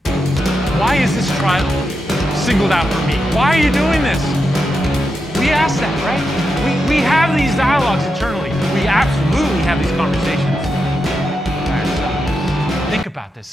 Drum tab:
CC |----------------|----------------|----------------|----------------|
RD |x-x-x-x-x-x-x-x-|x-x-x-x-x-x-x-x-|x-x-x-x-x-x-x-x-|x-x-x-x---------|
HH |----------------|----------------|----------------|----------------|
SD |----o-------o---|----o--o----o---|----o-------o---|----o---o-o-oooo|
FT |----------------|----------------|----------------|----------------|
BD |o--o--o-o------o|o----o--o--o--o-|o--o--o-o------o|o----o----------|

CC |x---------------|----------------|----------------|----------------|
RD |----------------|----------------|----------------|----------------|
HH |----o---o---o---|o---o---o---o---|o---o---o---o---|o---o---o---o---|
SD |---oo-------o---|---oo------oo---|----o-------o---|---oo------oo-o-|
FT |----------------|----------------|----------------|---------------o|
BD |o--o----o-------|o-----o-o--o--o-|o--o----o-------|o-o--o--o-o-----|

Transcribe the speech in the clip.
Why is this trial singled out for me? Why are you doing this? We ask that, right? We, we have these dialogues internally. We absolutely have these conversations by ourselves. And we think about this.